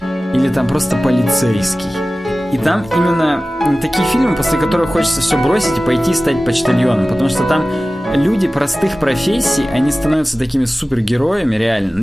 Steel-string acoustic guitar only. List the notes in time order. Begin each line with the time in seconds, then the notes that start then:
Already playing: F#2 F#3 A3 C#4
0.22 C#4
0.91 C#4
1.24 C#3
1.58 F#3
2.25 G#4
2.58 A2
2.93 E4
3.61 E4
3.94 E3
4.28 E3
4.63 G#2
4.96 A2
5.30 B2
5.65 E4
5.99 F#4
6.34 E4
6.67 B2 F#3 C#4 D#4 F#4
7.02 D#4
7.37 F#4
7.73 D#4
8.04 A2
8.74 E3
9.10 C#4
9.42 E2 E3 C#4 E4 G#4